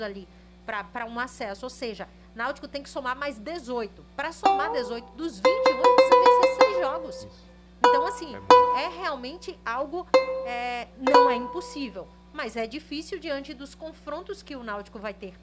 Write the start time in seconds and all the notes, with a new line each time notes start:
Already playing: B4
4.45 G4
4.76 B4
5.45 C5
5.66 C5
5.84 B4
5.98 C5
6.12 B4
6.26 B4
6.43 C5
6.61 C5
7.84 B4
8.50 B4
10.14 C5
11.07 C5
11.14 B4